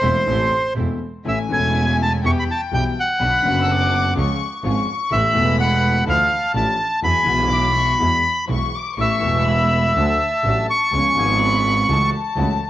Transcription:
Already playing: bandoneon C5
0.02 double bass E1, grand piano E1 E2 E3 A3 C4 A4, string section A3 C4 E4, violin section C6
0.26 double bass A1, grand piano A1 A2 E3 A3 C4 A4, string section A3 C4 E4
0.75 double bass E1, grand piano E1 E2 E3 A3 C4 A4, string section A3 C4 E4
1.25 grand piano A1 A2 E3 A3 C#4 A4, double bass A1, string section A3 C#4 E4, bandoneon E5, violin section G#5
1.48 double bass E1, grand piano E1 E2 E3 A3 C#4, string section A3 C#4 E4
1.52 grand piano A4, bandoneon G#5
2.02 bandoneon A5
2.23 grand piano E2 E3 G3 B3 G4, double bass E2, string section B3 E4 G4, violin section G5, bandoneon C#6
2.39 bandoneon B5
2.51 bandoneon A5
2.72 grand piano B1 B2 E3 G3 B3 G4, double bass B1, string section B3 E4 G4, bandoneon G5
3.00 bandoneon F#5
3.20 grand piano B1 B2 D3 F#3 B3 F#4, double bass B1, string section B3 D4 F#4, violin section B5
3.42 double bass F#1, grand piano F#1 F#2 D3 F#3 B3 F#4, string section B3 D4 F#4
3.62 violin section E6
3.69 violin section D6
4.16 grand piano C#2 C#3 F3 G#3 C#4 G#4, double bass C#2, string section G#3 C#4 F4, violin section C#6
4.63 grand piano G#1 G#2 F3 G#3 C#4 G#4, double bass G#1, string section G#3 C#4 F4, violin section C#6
5.11 grand piano A1 A2 E3 A3 B3 A4, double bass A1, string section A3 B3 E4, bandoneon E5, violin section B5
5.32 grand piano E1 E2 E3 A3 B3 A4, double bass E1, string section A3 B3 E4
5.61 bandoneon F#5
6.07 grand piano D2 D3 E3 A3 D4 F4, double bass D2, string section F3 D4 E4, bandoneon F5, violin section A5
6.54 grand piano A1 A2 E3 A3 D4 F4, double bass A1, string section F3 D4 E4, bandoneon A5
7.02 grand piano E2 E3 G#3 B3 F#4, double bass E2, string section F#3 G#3 E4, violin section G#5, bandoneon B5
7.25 grand piano B1 B2 E3 G#3 B3 F#4, double bass B1, string section F#3 G#3 E4
7.51 violin section D6
7.75 violin section C#6
7.99 grand piano E2 E3 G#3 B3 F#4, double bass E2, string section F#3 G#3 E4, violin section B5
8.48 grand piano B1 B2 E3 G#3 B3 F#4, double bass B1, string section F#3 G#3 E4, violin section C#6
8.76 violin section D6
8.97 grand piano A1 A2 E3 A3 B3 A4, double bass A1, string section A3 B3 E4, bandoneon E5, violin section C#6
9.20 grand piano E1 E2 E3 A3 B3, double bass E1, string section A3 B3 E4
9.24 grand piano A4
9.47 violin section B5
9.95 double bass D2, grand piano D2 D3 F#3 A3 D4 A4, string section A3 D4 F#4, violin section A5
10.44 double bass A1, grand piano A1 A2 F#3 A3 D4 A4, string section A3 D4 F#4
10.70 bandoneon C#6
10.92 double bass C#2, grand piano C#2 C#3 F3 B3 C#4 G#4, string section B3 C#4 F4, violin section G#5
11.15 double bass G#1, grand piano G#1 G#2 F3 B3 C#4, string section B3 C#4 F4
11.20 grand piano G#4
11.41 violin section B5
11.88 double bass C#2, grand piano C#2 C#3 E3 A3 C#4 F#4, string section A3 E4 F#4, violin section A5
12.36 double bass C#2, grand piano C#2 C#3 E3 A3 C#4 F#4, string section A3 E4 F#4

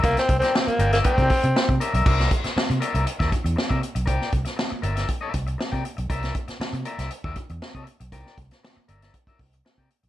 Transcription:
0.03 fingered electric bass C2, tenor saxophone A#3, clean electric guitar A#4 D5 E5, kick, closed hi-hat
0.17 tenor saxophone C4, snare, closed hi-hat
0.29 fingered electric bass C2, muted clean electric guitar stroke, kick, closed hi-hat
0.39 tenor saxophone C4, clean electric guitar D5 G5, snare, closed hi-hat
0.43 clean electric guitar A#4
0.54 muted clean electric guitar stroke, snare
0.61 tenor saxophone C4
0.67 tenor saxophone A#3, muted fingered electric bass stroke, muted clean electric guitar stroke, closed hi-hat
0.79 fingered electric bass G1, clean electric guitar A#4 D5 G5, closed hi-hat
0.93 tenor saxophone A#3, clean electric guitar A#4 D5 E5, snare, closed hi-hat
1.04 tenor saxophone C4, clean electric guitar A#4 D5 G5, kick, closed hi-hat
1.18 fingered electric bass C3, kick, closed hi-hat
1.29 muted clean electric guitar stroke, kick, open hi-hat
1.44 fingered electric bass C3, muted clean electric guitar stroke, closed hi-hat
1.56 muted clean electric guitar stroke, snare
1.69 fingered electric bass C3, muted clean electric guitar stroke, kick, closed hi-hat
1.80 clean electric guitar A#4 D5 E5, closed hi-hat
1.94 fingered electric bass B1, clean electric guitar A#4 D5 E5, closed hi-hat
2.06 fingered electric bass C2, clean electric guitar A#4 D5 E5, kick, crash
2.19 snare, closed hi-hat
2.31 kick, closed hi-hat
2.44 muted clean electric guitar stroke, muted fingered electric bass stroke, snare, closed hi-hat
2.56 muted fingered electric bass stroke, muted clean electric guitar stroke, snare
2.70 fingered electric bass C3, muted clean electric guitar stroke, closed hi-hat
2.80 clean electric guitar A#4 D5 E5, closed hi-hat
2.94 fingered electric bass C2, clean electric guitar A#4 D5 E5, closed hi-hat
3.06 muted clean electric guitar stroke, closed hi-hat
3.19 fingered electric bass D#2, clean electric guitar A#4 D5 E5, kick, snare, closed hi-hat
3.31 muted clean electric guitar stroke, kick, closed hi-hat
3.44 fingered electric bass E2, muted clean electric guitar stroke, closed hi-hat
3.56 muted clean electric guitar stroke, snare
3.69 fingered electric bass C3, clean electric guitar A#4 D5 E5, kick, closed hi-hat
3.81 muted clean electric guitar stroke, closed hi-hat
3.95 fingered electric bass B1, muted clean electric guitar stroke, closed hi-hat
4.06 fingered electric bass C2, clean electric guitar A#4 D5 G5, kick, closed hi-hat
4.21 snare
4.32 fingered electric bass C2, kick, closed hi-hat
4.45 muted clean electric guitar stroke, snare, closed hi-hat
4.56 muted clean electric guitar stroke, snare
4.70 muted clean electric guitar stroke, muted fingered electric bass stroke
4.82 fingered electric bass G1, clean electric guitar A#4 D5 E5, closed hi-hat
4.96 clean electric guitar A#4 D5 E5, snare, closed hi-hat
5.08 muted clean electric guitar stroke, kick, closed hi-hat
5.21 clean electric guitar A#4 D5 E5
5.33 fingered electric bass C2, muted clean electric guitar stroke, kick, closed hi-hat
5.47 muted clean electric guitar stroke, closed hi-hat
5.58 muted clean electric guitar stroke, snare
5.72 fingered electric bass C3, clean electric guitar A#4 D5 G5, kick, closed hi-hat
5.84 muted clean electric guitar stroke, closed hi-hat
5.97 fingered electric bass B1, muted clean electric guitar stroke, closed hi-hat
6.10 fingered electric bass C2, clean electric guitar A#4 D5 E5, kick, closed hi-hat
6.23 snare, closed hi-hat
6.35 kick, closed hi-hat
6.48 muted clean electric guitar stroke, muted fingered electric bass stroke, snare, closed hi-hat
6.60 muted fingered electric bass stroke, muted clean electric guitar stroke, snare
6.73 fingered electric bass C3, muted clean electric guitar stroke, closed hi-hat
6.85 clean electric guitar A#4 D5 E5, closed hi-hat
6.99 fingered electric bass C2, clean electric guitar A#4 D5 E5, snare, closed hi-hat
7.11 muted clean electric guitar stroke, closed hi-hat
7.24 fingered electric bass D#2, clean electric guitar A#4 D5 E5, kick
7.36 muted clean electric guitar stroke, kick, closed hi-hat
7.49 fingered electric bass E2, muted clean electric guitar stroke, closed hi-hat
7.62 muted clean electric guitar stroke, snare
7.75 fingered electric bass C3, clean electric guitar A#4 D5 E5, kick, closed hi-hat
7.86 muted clean electric guitar stroke, closed hi-hat
8.00 fingered electric bass B1, muted clean electric guitar stroke, closed hi-hat
8.12 fingered electric bass C2, clean electric guitar A#4 D5 G5, kick, closed hi-hat
8.26 snare
8.38 fingered electric bass C2, kick, closed hi-hat
8.51 muted clean electric guitar stroke, snare, closed hi-hat
8.63 muted clean electric guitar stroke, snare
8.76 muted clean electric guitar stroke, muted fingered electric bass stroke
8.88 fingered electric bass G1, clean electric guitar A#4 D5 E5, closed hi-hat
9.02 clean electric guitar A#4 D5 E5, snare, closed hi-hat
9.14 muted clean electric guitar stroke, kick, closed hi-hat
9.27 clean electric guitar A#4 D5 E5, kick, closed hi-hat
9.39 fingered electric bass C2, muted clean electric guitar stroke, kick, open hi-hat
9.53 muted clean electric guitar stroke, closed hi-hat
9.65 muted clean electric guitar stroke, snare
9.78 fingered electric bass C3, clean electric guitar A#4 D5 G5, kick, closed hi-hat
9.90 muted clean electric guitar stroke, closed hi-hat
10.03 fingered electric bass B1, muted clean electric guitar stroke, closed hi-hat

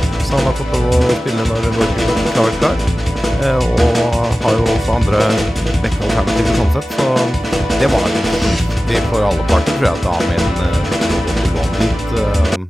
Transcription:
0.02 808-style bass A1, analog synth pad A3 C4 D4 G4 B4, kick, closed hi-hat
0.12 snare
0.20 kick, closed hi-hat
0.30 snare
0.37 snare, closed hi-hat
0.47 kick
0.56 closed hi-hat
0.73 808-style bass A1, closed hi-hat
0.91 808-style bass D2, closed hi-hat
1.00 snare
1.09 snare, closed hi-hat
1.27 analog synth pad A3 C4 D4 G4 B4, snare, closed hi-hat
1.37 snare
1.45 analog synth pad A3 C4 D4 G4 B4, kick, closed hi-hat
1.54 snare
1.63 kick, closed hi-hat
1.71 snare
1.81 808-style bass E1, snare, closed hi-hat
1.90 kick
1.98 808-style bass A1, snare, closed hi-hat
2.08 snare, closed hi-hat
2.16 808-style bass G1, snare, closed hi-hat
2.25 snare, closed hi-hat
2.35 snare, closed hi-hat
2.43 snare, closed hi-hat
2.52 808-style bass E1, analog synth pad A3 C4 D4 G4 B4, snare, closed hi-hat
2.61 snare, closed hi-hat
2.70 808-style bass A1
2.79 snare, closed hi-hat
2.87 808-style bass A1, analog synth pad D4 F#4 B4, kick, closed hi-hat
2.97 snare
3.06 kick, closed hi-hat
3.16 snare
3.24 snare, closed hi-hat
3.33 kick
3.42 closed hi-hat
3.60 808-style bass A1, closed hi-hat
3.77 808-style bass D2, snare, closed hi-hat
3.87 snare
3.95 snare, closed hi-hat
4.13 analog synth pad D4 F#4 B4, kick, closed hi-hat
4.23 snare
4.31 analog synth pad D4 F#4 B4, kick, closed hi-hat
4.41 snare
4.48 snare, closed hi-hat
4.58 kick
4.66 808-style bass E1, snare, closed hi-hat
4.76 kick
4.84 808-style bass A1, closed hi-hat
4.93 kick
5.02 808-style bass A1, kick, closed hi-hat
5.12 snare
5.20 snare, closed hi-hat
5.29 snare, closed hi-hat
5.38 808-style bass E1, analog synth pad D4 F#4 B4, snare, closed hi-hat
5.48 kick
5.55 808-style bass A1, snare, closed hi-hat
5.66 snare
5.74 808-style bass A1, analog synth pad D4 F#4 B4, kick, closed hi-hat
5.83 snare
5.91 kick, closed hi-hat
6.00 snare
6.09 snare, closed hi-hat
6.19 kick
6.27 snare, closed hi-hat
6.36 snare, closed hi-hat
6.45 808-style bass A1, snare, closed hi-hat
6.54 snare, closed hi-hat
6.63 808-style bass D2
6.81 closed hi-hat
6.90 snare
6.98 analog synth pad D4 F#4 B4, snare, closed hi-hat
7.16 analog synth pad D4 F#4 B4, snare, closed hi-hat
7.26 snare
7.34 kick, closed hi-hat
7.44 snare
7.52 808-style bass E1, snare, closed hi-hat
7.60 kick
7.70 808-style bass A1, snare, closed hi-hat
7.79 snare, closed hi-hat
7.88 808-style bass A1, snare, closed hi-hat, reverse cymbal
7.97 snare, closed hi-hat
8.05 snare, closed hi-hat
8.15 snare, closed hi-hat
8.24 808-style bass E1, analog synth pad D4 F#4 B4, snare, closed hi-hat
8.32 snare, closed hi-hat
8.42 808-style bass A1, snare, closed hi-hat
8.50 kick
8.59 808-style bass A1, analog synth pad A3 C4 D4 G4 B4, kick, closed hi-hat
8.69 snare
8.77 kick, closed hi-hat
8.87 snare
8.95 snare, closed hi-hat
9.04 kick
9.14 closed hi-hat
9.31 808-style bass A1, closed hi-hat
9.48 808-style bass D2, snare, closed hi-hat
9.58 snare
9.66 snare, closed hi-hat
9.84 analog synth pad A3 C4 D4 G4 B4, kick, closed hi-hat
9.94 snare
10.02 analog synth pad A3 C4 D4 G4 B4, kick, closed hi-hat
10.12 snare
10.20 snare, closed hi-hat
10.29 kick
10.38 808-style bass E1, snare, closed hi-hat
10.47 kick
10.56 808-style bass A1, closed hi-hat
10.65 kick
10.73 808-style bass G1, kick, closed hi-hat
10.84 snare
10.92 snare, closed hi-hat
11.01 snare, closed hi-hat
11.09 808-style bass E1, analog synth pad A3 C4 D4 G4 B4, snare, closed hi-hat
11.18 kick
11.27 808-style bass A1, snare, closed hi-hat
11.36 snare
11.45 808-style bass A1, analog synth pad A3 C4 D4 G4 B4, kick, closed hi-hat
11.55 snare
11.63 kick, closed hi-hat
11.72 snare
11.80 snare, closed hi-hat
11.90 kick
11.99 closed hi-hat
12.16 808-style bass A1, closed hi-hat
12.34 808-style bass D2, closed hi-hat
12.44 snare
12.52 snare, closed hi-hat

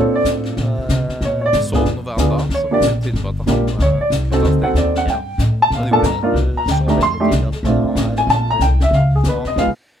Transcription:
Already playing: upright bass A#2, upright piano C4 D4 F4 A4 C#5
0.15 upright piano D5
0.24 upright bass A2, snare, hi-hat pedal
0.45 snare
0.57 upright bass A#2, brush sweep, snare
0.77 muted upright bass stroke
0.89 upright bass C3, snare, hi-hat pedal
1.08 muted upright bass stroke, snare
1.21 upright bass A#2, brush sweep, snare
1.25 upright piano C#5
1.46 upright piano D5
1.53 upright bass G#2, snare, hi-hat pedal
1.73 upright piano B3 D4 F4 G#4, kick, snare
1.85 upright bass F2, brush sweep, snare
2.17 upright bass D2, upright piano B3 D4 F4 G#4, snare, hi-hat pedal
2.38 snare
2.49 upright bass D#2, brush sweep, snare
2.54 upright piano C#5
2.71 upright piano A#3 D4 F4 G4 D5
2.81 upright bass A#1, snare, hi-hat pedal
3.02 snare
3.13 upright bass G1, brush sweep, snare
3.46 upright bass A#1, upright piano A#3 D4 F4 G4, snare, hi-hat pedal
3.67 snare
3.79 upright bass D2, upright piano C#5, brush sweep, snare
3.98 upright piano D5, muted upright bass stroke
4.10 upright bass C2, snare, hi-hat pedal
4.31 upright piano C4 D#4 F#4 A4, snare
4.43 upright bass D2, brush sweep, snare
4.61 upright piano C4 D#4 F#4 A4 F#5, muted upright bass stroke
4.73 upright bass D#2, upright piano D5, snare, hi-hat pedal
4.95 upright piano F#5, snare
5.06 upright bass G2, upright piano G5, brush sweep, snare
5.38 upright bass A2, snare, hi-hat pedal
5.62 upright piano A5
5.70 upright bass A#2, brush sweep, snare
5.75 upright piano F5
5.91 upright piano A#3 D4 F4 A4 A5
6.02 upright bass G2, upright piano A#5, snare, hi-hat pedal
6.23 upright piano A#3 D4 D#4 F4
6.34 upright bass C2, brush sweep, snare
6.54 upright piano A#5, muted upright bass stroke
6.66 upright bass D2, snare, hi-hat pedal
6.71 upright piano G5
6.86 upright piano A3 D4 D#4 G4 A#5, snare
6.98 upright bass F2, brush sweep, snare
7.03 upright piano C6
7.20 upright piano A3 D4 D#4 G4
7.31 upright bass C2, snare, hi-hat pedal
7.51 muted upright bass stroke, snare
7.63 upright bass A#1, upright piano A3 C4 D4 F4, brush sweep, snare
7.83 muted upright bass stroke
7.95 upright bass A1, snare, hi-hat pedal
8.16 upright piano G#5, snare
8.27 upright bass A#1, upright piano A5, brush sweep, snare
8.51 upright piano A#5
8.59 upright bass C2, upright piano G5, snare, hi-hat pedal
8.80 upright piano E5, snare
8.91 upright bass C#2, upright piano F5, brush sweep, snare
9.15 upright piano G#4
9.24 upright bass D#2, snare, hi-hat pedal
9.29 upright piano B4
9.44 upright piano D#5, muted upright bass stroke, snare
9.56 upright bass F2, upright piano G#3 B3 D#4 F4 F5, brush sweep, snare
9.66 upright bass C#2

